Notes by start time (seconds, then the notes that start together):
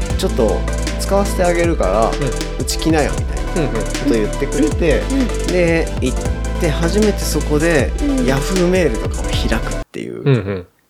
0.01 G3 D4 F4 A4 B4 F5, closed hi-hat
0.06 closed hi-hat
0.10 A1 C3 A3 B3 E4 G4 B4 C5 G5, kick, closed hi-hat
0.20 A4
0.29 A3 E4 G4 B4 C5 G5, closed hi-hat
0.40 A3 E4 B4 C5 G5
0.48 A3 E4 G4 B4 C5 E5 G5, closed hi-hat
0.59 G4
0.68 A3 E4 A4 B4 C5 D5 G5, cross-stick, closed hi-hat
0.73 closed hi-hat
0.78 A3 E4 B4 C5 G5, closed hi-hat
0.82 closed hi-hat
0.87 A3 E4 G4 B4 C5 D5 G5, snare, closed hi-hat
0.97 A4 D5
1.06 A3 E4 G4 B4 C5 E5, closed hi-hat
1.17 A3 E4 B4 C5 G5
1.25 A3 E4 G4 B4 C5 B5, closed hi-hat
1.36 G4
1.44 E1 E3 D4 E4 A4 B4 D5 G5, open hi-hat
1.50 closed hi-hat
1.55 E3 E4 B4 D5 G5, closed hi-hat
1.59 closed hi-hat
1.64 G4 D5, kick, closed hi-hat
1.74 B4
1.83 E3 E4 G4 B4 D5 G5, closed hi-hat
1.93 E3 E4 B4 D5 E5 G5
2.02 E3 E4 G4 A4 B4 D5 G5, closed hi-hat
2.12 G4 A4, cross-stick, snare
2.22 E3 E4 A4 B4 D5 G5, cross-stick, closed hi-hat
2.27 closed hi-hat
2.32 E3 E4 B4 D5 G5, closed hi-hat
2.36 closed hi-hat
2.41 E3 E4 G4 B4 D5 G5, snare, closed hi-hat
2.51 B4
2.60 E3 E4 G4 A4 B4 D5 E5, kick, closed hi-hat
2.70 E3 E4 B4 D5 E5 G5
2.79 E3 E4 G4 B4 D5 B5, closed hi-hat
2.90 G4, kick
2.98 D1 D3 B3 C4 D4 E4 F#4 A4 B4 C5 F#5, open hi-hat
3.04 closed hi-hat
3.09 D3 D4 E4 B4 C5 F#5, closed hi-hat
3.13 closed hi-hat
3.18 F#4 B4 C5, kick, closed hi-hat
3.28 A4
3.37 D3 D4 E4 F#4 B4 C5 F#5, closed hi-hat
3.47 D3 D4 E4 B4 C5 F#5
3.56 D3 D4 E4 F#4 B4 C5 E5 F#5, closed hi-hat
3.66 F#4
3.75 D3 D4 E4 A4 B4 C5 D5 F#5, cross-stick, closed hi-hat
3.80 closed hi-hat
3.85 D3 D4 E4 B4 C5 F#5, closed hi-hat
3.90 closed hi-hat
3.94 D3 D4 E4 F#4 B4 C5 D5 F#5, snare, closed hi-hat
4.05 A4 D5
4.14 D3 D4 E4 F#4 B4 C5 E5, closed hi-hat
4.24 D3 D4 E4 B4 C5 D5 F#5
4.33 D3 D4 E4 F#4 B4 C5 B5, closed hi-hat
4.43 F#4 A4
4.52 D3 D4 E4 A4 B4 C5 F#5, open hi-hat
4.57 closed hi-hat
4.62 D3 D4 E4 A4 B4 C5 F#5, closed hi-hat
4.67 closed hi-hat
4.71 G1 G3 A3 B3 D4 F4 G4 A4 B4 E5, kick, closed hi-hat
4.82 A4
4.91 G3 D4 F4 G4 A4 B4 E5, closed hi-hat
5.01 G3 D4 F4 A4 B4 D5 E5
5.10 G3 D4 F4 G4 A4 B4 E5, closed hi-hat
5.20 G4, cross-stick, snare
5.29 G3 D4 F4 A4 B4 E5, cross-stick, closed hi-hat
5.34 closed hi-hat
5.39 G3 D4 F4 A4 B4 E5, closed hi-hat
5.44 closed hi-hat
5.48 G3 D4 F4 G4 A4 B4 E5, snare
5.59 A4
5.68 G3 D4 F4 G4 A4 B4 D5, kick, closed hi-hat
5.78 G3 D4 F4 G4 A4 B4 D5 G5
5.87 G3 D4 F4 G4 A4 B4 G5, closed hi-hat
5.97 B4, kick
6.06 G3 D4 F4 A4 B4 D5 E5, open hi-hat
6.11 closed hi-hat
6.16 G3 D4 F4 A4 B4 D5 F5, closed hi-hat
6.21 closed hi-hat
6.25 A1 C3 A3 E4 G4 B4 C5 G5, kick, closed hi-hat
6.36 A4
6.44 A3 E4 G4 B4 C5 G5, closed hi-hat
6.55 A3 E4 B4 C5 G5
6.64 A3 E4 G4 B4 C5 E5 G5, closed hi-hat
6.74 G4
6.83 A3 E4 A4 B4 C5 D5 G5, cross-stick, closed hi-hat
6.88 closed hi-hat
6.93 A3 E4 B4 C5 G5, closed hi-hat
6.98 closed hi-hat
7.02 A3 E4 G4 B4 C5 D5 G5, snare, closed hi-hat
7.12 A4
7.21 A3 E4 G4 B4 C5 E5, closed hi-hat
7.32 A3 E4 B4 C5 G5
7.41 A3 E4 G4 B4 C5 B5, closed hi-hat
7.51 G4
7.60 E1 E3 D4 E4 G4 A4 B4 D5 G5, open hi-hat
7.65 closed hi-hat
7.70 E3 E4 B4 D5 G5, closed hi-hat
7.75 closed hi-hat
7.79 G4 D5, kick, closed hi-hat
7.90 B4
7.98 E3 E4 G4 B4 D5 G5, closed hi-hat
8.09 E3 E4 B4 D5 E5 G5
8.17 E3 E4 G4 A4 B4 D5 G5, closed hi-hat
8.28 G4 A4, cross-stick, snare
8.37 E3 E4 A4 B4 D5 G5, cross-stick, closed hi-hat
8.42 closed hi-hat
8.47 E3 E4 B4 D5 G5, closed hi-hat
8.52 closed hi-hat
8.56 E3 E4 G4 B4 D5 G5, snare, closed hi-hat
8.66 B4
8.75 E3 E4 G4 A4 B4 D5 E5, kick, closed hi-hat
8.86 E3 E4 B4 D5 E5 G5
8.94 E3 E4 G4 B4 D5 B5, closed hi-hat
9.05 G4, kick
9.14 D1 D3 B3 C4 D4 E4 F#4 A4 B4 C5 F#5, open hi-hat
9.19 closed hi-hat
9.24 D3 D4 E4 B4 C5 F#5, closed hi-hat
9.28 closed hi-hat
9.33 D3 D4 E4 F#4 B4 C5 F#5, kick, closed hi-hat
9.43 A4
9.52 D3 D4 E4 F#4 B4 C5 F#5, closed hi-hat
9.62 D3 D4 E4 B4 C5 F#5
9.71 D3 D4 E4 F#4 B4 C5 E5 F#5, closed hi-hat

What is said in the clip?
ちょっと使わせてあげるから、うんうち来なよみたいなうんうん。ことを言ってくれて、うんで、行って初めてそこで、うんヤフーメールとかを開くっていう、うんうん。